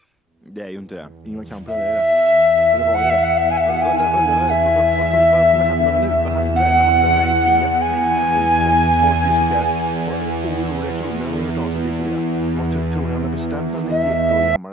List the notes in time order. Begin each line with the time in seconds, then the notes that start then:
0.23 E2
1.69 E5
2.94 F#5
3.10 E5
3.24 F#5
3.38 E5
3.51 G#5
3.58 E5 F#5
3.70 F#5
3.82 G#5
3.98 G#5
4.50 E5
6.56 F#5
7.81 G#5
13.91 E5